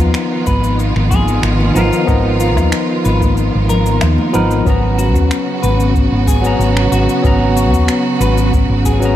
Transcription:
0.00 0.12 D#2 medium
0.00 4.62 D#3 medium
0.00 1.71 F3 medium
0.00 1.72 B3 medium
0.00 4.63 B3 medium
0.00 1.73 D#4 medium
0.00 0.12 F4 medium
0.00 4.63 F4 medium
0.00 1.74 A#5 medium
0.00 low conga medium
0.14 finger snap medium
0.14 cabasa soft
0.47 0.92 G#1 medium
0.47 0.76 B4 medium
0.47 kick medium
0.47 cabasa medium
0.64 cabasa soft
0.79 cabasa soft
0.96 1.39 G#1 medium
0.96 finger snap soft
1.11 1.42 G#4 medium
1.11 kick loud
1.11 high conga medium
1.11 low conga medium
1.11 cabasa medium
1.28 cabasa soft
1.43 1.70 G#1 medium
1.43 finger snap medium
1.43 cabasa soft
1.60 high conga medium
1.75 1.90 G#1 medium
1.75 2.04 F3 medium
1.75 2.05 B3 medium
1.75 2.05 D#4 medium
1.75 2.06 F4 loud
1.75 2.05 A#4 loud
1.75 low conga medium
1.75 cabasa medium
1.93 cabasa soft
2.05 2.58 G#1 loud
2.05 4.29 F3 medium
2.05 4.30 B3 medium
2.05 4.31 D#4 medium
2.05 kick loud
2.05 cabasa soft
2.10 4.31 A#5 medium
2.40 2.70 F4 medium
2.40 cabasa medium
2.57 2.70 D#2 medium
2.57 kick medium
2.57 low conga medium
2.57 cabasa soft
2.57 low woodblock medium
2.72 finger snap loud
2.72 cabasa soft
3.05 3.50 G#1 loud
3.05 3.34 B4 medium
3.05 cabasa medium
3.22 kick loud
3.22 high conga medium
3.22 cabasa soft
3.37 cabasa soft
3.55 3.98 G#1 medium
3.69 3.99 A#4 medium
3.69 low conga medium
3.69 cabasa medium
3.86 cabasa soft
4.01 4.16 D#2 loud
4.01 finger snap medium
4.01 cabasa soft
4.01 low woodblock medium
4.18 high conga medium
4.33 4.61 G#1 medium
4.33 4.62 F3 medium
4.33 4.62 B3 medium
4.33 4.63 D#4 medium
4.33 4.63 A#4 loud
4.33 4.65 B4 medium
4.33 low conga medium
4.33 cabasa medium
4.51 cabasa soft
4.64 5.16 G#1 medium
4.64 9.15 C#3 medium
4.64 6.40 F#3 medium
4.64 9.15 B3 medium
4.64 6.41 B3 medium
4.64 6.42 C#4 medium
4.64 9.15 F#4 medium
4.64 kick loud
4.64 cabasa soft
4.70 6.43 A#5 loud
4.98 5.28 F#4 medium
4.98 cabasa medium
5.16 5.28 D#2 medium
5.16 kick medium
5.16 cabasa soft
5.31 finger snap medium
5.31 cabasa soft
5.63 6.08 G#1 loud
5.63 5.92 B4 medium
5.63 cabasa medium
5.80 cabasa soft
5.95 kick loud
5.95 cabasa soft
6.12 6.56 G#1 medium
6.28 6.58 G#4 medium
6.28 kick loud
6.28 cabasa medium
6.42 7.19 F#3 medium
6.42 7.20 B3 medium
6.42 7.21 C#4 medium
6.42 cabasa soft
6.47 7.22 A#5 loud
6.59 6.86 G#1 medium
6.59 cabasa soft
6.77 finger snap medium
6.92 7.06 G#1 medium
6.92 7.23 F#4 loud
6.92 cabasa medium
7.09 cabasa soft
7.22 7.74 G#1 loud
7.22 8.98 F#3 loud
7.22 8.99 B3 medium
7.22 8.99 C#4 medium
7.22 kick loud
7.22 cabasa soft
7.27 9.00 A#5 loud
7.56 7.86 F#4 medium
7.56 cabasa medium
7.73 7.86 D#2 medium
7.73 kick medium
7.73 cabasa soft
7.88 finger snap medium
7.88 cabasa soft
8.20 8.65 G#1 loud
8.20 8.50 B4 medium
8.20 cabasa medium
8.38 cabasa soft
8.53 kick loud
8.53 cabasa soft
8.69 9.13 G#1 medium
8.86 9.15 G#4 medium
8.86 kick medium
8.86 cabasa medium
9.00 9.15 F#3 medium
9.00 9.15 B3 medium
9.00 9.15 C#4 medium
9.00 cabasa soft
9.05 9.15 A#5 medium

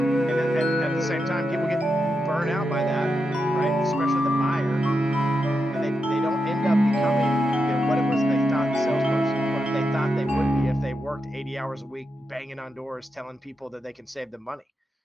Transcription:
0.00 1.81 C#3 medium
0.00 3.90 E3 medium
0.00 1.80 G#3 medium
0.00 0.15 C#4 medium
0.00 1.78 E4 medium
0.00 0.85 B4 medium
0.00 0.13 B6 soft
0.29 0.52 F#4 medium
0.59 0.82 E4 medium
0.59 2.09 F#6 medium
0.83 0.94 C#5 medium
0.90 1.13 E4 medium
0.90 1.05 B4 medium
1.03 1.14 A4 medium
1.13 1.22 B4 medium
1.20 1.43 E4 medium
1.20 1.54 C#5 medium
1.50 1.74 F#4 medium
1.50 1.83 E5 medium
1.81 3.94 C#3 medium
1.81 3.92 A3 medium
1.81 3.92 F#4 medium
1.81 2.27 D5 medium
1.81 3.92 D5 medium
1.81 2.43 A5 medium
2.42 2.65 A4 medium
2.72 2.95 D5 medium
2.72 3.07 G#5 medium
3.02 3.25 F#4 medium
3.02 3.35 F#5 medium
3.32 3.56 F#4 medium
3.32 4.21 B5 medium
3.37 3.70 G#5 medium
3.62 3.86 D5 medium
3.68 3.99 A5 medium
3.93 6.04 C#3 medium
3.93 6.02 C#3 medium
3.93 10.26 G#3 medium
3.93 4.39 C#4 medium
3.93 8.11 E4 medium
3.98 4.56 D6 medium
4.53 4.76 F#4 medium
4.83 5.06 E4 medium
4.83 4.92 C#6 medium
5.13 5.36 E4 medium
5.13 5.42 B5 loud
5.43 5.66 E4 medium
5.43 5.72 D5 medium
5.74 5.97 F#4 medium
5.74 5.81 E5 medium
6.03 8.13 C#3 medium
6.03 8.13 B3 medium
6.03 6.49 E4 medium
6.03 6.90 A5 loud
6.63 6.86 G#3 medium
6.93 7.17 D5 medium
6.93 7.55 G#5 medium
7.23 7.46 E4 medium
7.53 7.76 E4 medium
7.53 8.15 F#5 medium
7.83 8.06 C#4 medium
8.12 10.25 C#3 medium
8.12 10.27 C#3 medium
8.12 8.59 C#4 medium
8.12 10.27 E4 medium
8.12 9.98 E5 medium
8.73 8.97 F#4 medium
8.73 10.28 G#5 medium
9.05 9.28 E4 medium
9.36 9.59 E4 medium
9.66 9.90 E4 medium
9.98 10.22 F#4 medium
10.27 10.58 C#2 medium
10.27 10.57 C#4 medium
10.27 10.57 G#5 medium
10.27 12.37 G#5 soft

